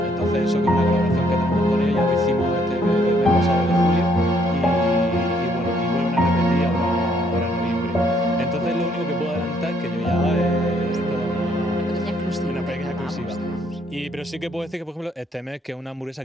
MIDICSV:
0, 0, Header, 1, 5, 480
1, 0, Start_track
1, 0, Key_signature, -4, "minor"
1, 0, Tempo, 928793
1, 349, Tempo, 859599
1, 1789, Time_signature, 12, 3, 24, 8
1, 1789, Tempo, 898204
1, 2269, Tempo, 961538
1, 2749, Tempo, 1052632
1, 3229, Tempo, 1149425
1, 3709, Tempo, 1293103
1, 4189, Tempo, 1438849
1, 4669, Tempo, 1327434
1, 6363, End_track
2, 0, Start_track
2, 0, Title_t, "Violin section"
2, 0, Program_c, 0, 48
2, 0, Note_on_c, 0, 72, 33
2, 108, Note_off_c, 0, 72, 0
2, 114, Note_on_c, 0, 72, 32
2, 343, Note_off_c, 0, 72, 0
2, 349, Note_on_c, 0, 72, 34
2, 586, Note_off_c, 0, 72, 0
2, 597, Note_on_c, 0, 72, 32
2, 823, Note_off_c, 0, 72, 0
2, 829, Note_on_c, 0, 72, 34
2, 1062, Note_off_c, 0, 72, 0
2, 1069, Note_on_c, 0, 72, 37
2, 1304, Note_off_c, 0, 72, 0
2, 1314, Note_on_c, 0, 72, 35
2, 1546, Note_off_c, 0, 72, 0
2, 1556, Note_on_c, 0, 72, 37
2, 1789, Note_off_c, 0, 72, 0
2, 1797, Note_on_c, 0, 73, 41
2, 2023, Note_off_c, 0, 73, 0
2, 2029, Note_on_c, 0, 73, 37
2, 2267, Note_off_c, 0, 73, 0
2, 2274, Note_on_c, 0, 73, 35
2, 2503, Note_off_c, 0, 73, 0
2, 2509, Note_on_c, 0, 73, 40
2, 2743, Note_off_c, 0, 73, 0
2, 2749, Note_on_c, 0, 73, 34
2, 2980, Note_off_c, 0, 73, 0
2, 2987, Note_on_c, 0, 73, 35
2, 3226, Note_off_c, 0, 73, 0
2, 3234, Note_on_c, 0, 73, 37
2, 3460, Note_off_c, 0, 73, 0
2, 3468, Note_on_c, 0, 73, 33
2, 3707, Note_off_c, 0, 73, 0
2, 3714, Note_on_c, 0, 73, 31
2, 3940, Note_off_c, 0, 73, 0
2, 3946, Note_on_c, 0, 73, 32
2, 4187, Note_off_c, 0, 73, 0
2, 4192, Note_on_c, 0, 73, 26
2, 4430, Note_off_c, 0, 73, 0
2, 4436, Note_on_c, 0, 73, 25
2, 4666, Note_off_c, 0, 73, 0
2, 4668, Note_on_c, 0, 72, 32
2, 5899, Note_off_c, 0, 72, 0
2, 6363, End_track
3, 0, Start_track
3, 0, Title_t, "Grand piano"
3, 0, Program_c, 1, 0
3, 0, Control_c, 1, 64, 127
3, 0, Note_on_c, 1, 41, 39
3, 0, Note_on_c, 1, 48, 30
3, 0, Note_on_c, 1, 56, 31
3, 0, Note_on_c, 1, 65, 32
3, 0, Note_on_c, 1, 72, 33
3, 0, Note_on_c, 1, 77, 47
3, 109, Note_off_c, 1, 56, 0
3, 109, Note_on_c, 1, 56, 31
3, 255, Note_off_c, 1, 65, 0
3, 329, Note_off_c, 1, 77, 0
3, 330, Note_off_c, 1, 41, 0
3, 347, Note_on_c, 1, 41, 36
3, 347, Note_on_c, 1, 82, 51
3, 494, Note_off_c, 1, 56, 0
3, 582, Note_off_c, 1, 48, 0
3, 582, Note_on_c, 1, 48, 33
3, 818, Note_on_c, 1, 56, 32
3, 965, Note_off_c, 1, 48, 0
3, 1042, Note_off_c, 1, 82, 0
3, 1059, Note_off_c, 1, 72, 0
3, 1059, Note_on_c, 1, 72, 39
3, 1071, Note_on_c, 1, 80, 41
3, 1206, Note_off_c, 1, 56, 0
3, 1301, Note_on_c, 1, 65, 34
3, 1448, Note_off_c, 1, 72, 0
3, 1545, Note_on_c, 1, 56, 36
3, 1690, Note_off_c, 1, 65, 0
3, 1766, Note_off_c, 1, 41, 0
3, 1770, Note_off_c, 1, 80, 0
3, 1788, Note_off_c, 1, 56, 0
3, 1788, Note_on_c, 1, 41, 44
3, 1790, Note_on_c, 1, 79, 58
3, 1799, Control_c, 1, 64, 0
3, 1879, Control_c, 1, 64, 127
3, 2026, Note_on_c, 1, 53, 36
3, 2272, Note_on_c, 1, 58, 37
3, 2410, Note_off_c, 1, 53, 0
3, 2485, Note_off_c, 1, 79, 0
3, 2509, Note_on_c, 1, 80, 53
3, 2511, Note_on_c, 1, 73, 38
3, 2651, Note_off_c, 1, 58, 0
3, 2755, Note_on_c, 1, 65, 37
3, 2892, Note_off_c, 1, 73, 0
3, 2990, Note_on_c, 1, 58, 34
3, 3134, Note_off_c, 1, 65, 0
3, 3211, Note_off_c, 1, 41, 0
3, 3213, Note_off_c, 1, 80, 0
3, 3231, Note_on_c, 1, 82, 51
3, 3234, Note_on_c, 1, 41, 38
3, 3370, Note_off_c, 1, 58, 0
3, 3464, Note_on_c, 1, 53, 33
3, 3711, Note_on_c, 1, 58, 30
3, 3849, Note_off_c, 1, 53, 0
3, 3928, Note_off_c, 1, 82, 0
3, 3944, Note_on_c, 1, 73, 32
3, 3946, Note_on_c, 1, 77, 37
3, 4089, Note_off_c, 1, 58, 0
3, 4190, Note_on_c, 1, 65, 26
3, 4334, Note_off_c, 1, 73, 0
3, 4422, Note_off_c, 1, 77, 0
3, 4433, Note_on_c, 1, 58, 25
3, 4580, Note_off_c, 1, 65, 0
3, 4658, Note_off_c, 1, 41, 0
3, 4669, Note_off_c, 1, 58, 0
3, 4669, Note_on_c, 1, 77, 31
3, 4670, Note_on_c, 1, 41, 23
3, 4681, Control_c, 1, 64, 0
3, 4696, Note_on_c, 1, 53, 22
3, 4720, Note_on_c, 1, 56, 23
3, 4745, Note_on_c, 1, 65, 23
3, 4771, Note_on_c, 1, 72, 22
3, 4772, Control_c, 1, 64, 127
3, 4791, Note_off_c, 1, 77, 0
3, 4796, Note_on_c, 1, 77, 24
3, 5901, Note_off_c, 1, 41, 0
3, 5927, Note_off_c, 1, 53, 0
3, 5951, Note_off_c, 1, 56, 0
3, 5976, Note_off_c, 1, 65, 0
3, 6002, Note_off_c, 1, 72, 0
3, 6027, Note_off_c, 1, 77, 0
3, 6363, End_track
4, 0, Start_track
4, 0, Title_t, "Viola section"
4, 0, Program_c, 2, 48
4, 0, Note_on_c, 2, 56, 34
4, 0, Note_on_c, 2, 65, 33
4, 105, Note_off_c, 2, 56, 0
4, 106, Note_off_c, 2, 65, 0
4, 111, Note_on_c, 2, 65, 30
4, 113, Note_on_c, 2, 56, 31
4, 344, Note_off_c, 2, 65, 0
4, 345, Note_off_c, 2, 56, 0
4, 351, Note_on_c, 2, 56, 34
4, 351, Note_on_c, 2, 65, 34
4, 584, Note_off_c, 2, 65, 0
4, 585, Note_off_c, 2, 56, 0
4, 591, Note_on_c, 2, 56, 33
4, 591, Note_on_c, 2, 65, 34
4, 817, Note_off_c, 2, 65, 0
4, 819, Note_off_c, 2, 56, 0
4, 824, Note_on_c, 2, 65, 33
4, 826, Note_on_c, 2, 56, 35
4, 1058, Note_off_c, 2, 56, 0
4, 1059, Note_off_c, 2, 65, 0
4, 1065, Note_on_c, 2, 56, 35
4, 1065, Note_on_c, 2, 65, 33
4, 1302, Note_off_c, 2, 56, 0
4, 1302, Note_off_c, 2, 65, 0
4, 1308, Note_on_c, 2, 56, 36
4, 1310, Note_on_c, 2, 65, 35
4, 1540, Note_off_c, 2, 56, 0
4, 1541, Note_off_c, 2, 65, 0
4, 1547, Note_on_c, 2, 56, 37
4, 1548, Note_on_c, 2, 65, 37
4, 1784, Note_off_c, 2, 56, 0
4, 1785, Note_off_c, 2, 65, 0
4, 1792, Note_on_c, 2, 58, 41
4, 1792, Note_on_c, 2, 65, 40
4, 2022, Note_off_c, 2, 58, 0
4, 2022, Note_off_c, 2, 65, 0
4, 2028, Note_on_c, 2, 65, 35
4, 2029, Note_on_c, 2, 58, 36
4, 2266, Note_off_c, 2, 65, 0
4, 2267, Note_off_c, 2, 58, 0
4, 2274, Note_on_c, 2, 58, 34
4, 2274, Note_on_c, 2, 65, 35
4, 2502, Note_off_c, 2, 58, 0
4, 2503, Note_off_c, 2, 65, 0
4, 2512, Note_on_c, 2, 58, 38
4, 2512, Note_on_c, 2, 65, 39
4, 2748, Note_off_c, 2, 58, 0
4, 2749, Note_off_c, 2, 65, 0
4, 2754, Note_on_c, 2, 58, 35
4, 2754, Note_on_c, 2, 65, 37
4, 2982, Note_off_c, 2, 58, 0
4, 2982, Note_off_c, 2, 65, 0
4, 2988, Note_on_c, 2, 58, 36
4, 2988, Note_on_c, 2, 65, 36
4, 3226, Note_off_c, 2, 58, 0
4, 3226, Note_off_c, 2, 65, 0
4, 3233, Note_on_c, 2, 58, 37
4, 3233, Note_on_c, 2, 65, 35
4, 3458, Note_off_c, 2, 58, 0
4, 3459, Note_off_c, 2, 65, 0
4, 3463, Note_on_c, 2, 58, 34
4, 3464, Note_on_c, 2, 65, 33
4, 3705, Note_off_c, 2, 58, 0
4, 3705, Note_off_c, 2, 65, 0
4, 3711, Note_on_c, 2, 58, 33
4, 3712, Note_on_c, 2, 65, 33
4, 3938, Note_off_c, 2, 58, 0
4, 3939, Note_off_c, 2, 65, 0
4, 3945, Note_on_c, 2, 58, 31
4, 3945, Note_on_c, 2, 65, 31
4, 4185, Note_off_c, 2, 58, 0
4, 4185, Note_off_c, 2, 65, 0
4, 4189, Note_on_c, 2, 65, 29
4, 4190, Note_on_c, 2, 58, 27
4, 4428, Note_off_c, 2, 65, 0
4, 4429, Note_off_c, 2, 58, 0
4, 4433, Note_on_c, 2, 58, 25
4, 4435, Note_on_c, 2, 65, 25
4, 4664, Note_off_c, 2, 58, 0
4, 4665, Note_off_c, 2, 65, 0
4, 4670, Note_on_c, 2, 56, 29
4, 4670, Note_on_c, 2, 65, 30
4, 5902, Note_off_c, 2, 56, 0
4, 5902, Note_off_c, 2, 65, 0
4, 6363, End_track
5, 0, Start_track
5, 0, Title_t, "Cello section"
5, 0, Program_c, 3, 48
5, 110, Note_on_c, 3, 41, 34
5, 151, Note_off_c, 3, 41, 0
5, 349, Note_on_c, 3, 41, 37
5, 394, Note_off_c, 3, 41, 0
5, 588, Note_on_c, 3, 41, 37
5, 633, Note_off_c, 3, 41, 0
5, 826, Note_on_c, 3, 41, 36
5, 871, Note_off_c, 3, 41, 0
5, 1066, Note_on_c, 3, 41, 38
5, 1110, Note_off_c, 3, 41, 0
5, 1310, Note_on_c, 3, 41, 37
5, 1354, Note_off_c, 3, 41, 0
5, 1551, Note_on_c, 3, 41, 35
5, 1596, Note_off_c, 3, 41, 0
5, 1794, Note_on_c, 3, 41, 44
5, 1837, Note_off_c, 3, 41, 0
5, 2032, Note_on_c, 3, 41, 40
5, 2074, Note_off_c, 3, 41, 0
5, 2274, Note_on_c, 3, 41, 40
5, 2313, Note_off_c, 3, 41, 0
5, 2510, Note_on_c, 3, 41, 44
5, 2550, Note_off_c, 3, 41, 0
5, 2755, Note_on_c, 3, 41, 40
5, 2791, Note_off_c, 3, 41, 0
5, 2990, Note_on_c, 3, 41, 39
5, 3027, Note_off_c, 3, 41, 0
5, 3235, Note_on_c, 3, 41, 40
5, 3269, Note_off_c, 3, 41, 0
5, 3467, Note_on_c, 3, 41, 34
5, 3501, Note_off_c, 3, 41, 0
5, 3714, Note_on_c, 3, 41, 33
5, 3744, Note_off_c, 3, 41, 0
5, 3945, Note_on_c, 3, 41, 33
5, 3974, Note_off_c, 3, 41, 0
5, 4192, Note_on_c, 3, 41, 27
5, 4219, Note_off_c, 3, 41, 0
5, 4435, Note_on_c, 3, 41, 23
5, 4462, Note_off_c, 3, 41, 0
5, 4671, Note_on_c, 3, 41, 31
5, 5903, Note_off_c, 3, 41, 0
5, 6363, End_track
0, 0, End_of_file